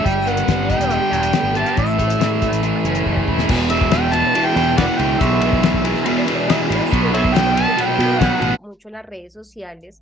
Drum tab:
CC |----------------|----------------|x---------------|----------------|
RD |----------------|----------------|--x-x-x-x-x-x-x-|x-x-x-x-x-x-x-x-|
HH |x-xxx-xxx-xxx-xx|x-xxx-xxx-xx----|----------------|----------------|
SD |----o--o----o---|----o----------o|----o-----o-o---|----o-------o---|
BD |o---o-o---------|o-o---o-----ooo-|o--o--------o---|o--o-o----------|

CC |----------------|
RD |x-x-x-x-x-x-x-x-|
HH |----------------|
SD |----o-----o-o---|
BD |o--o--------o---|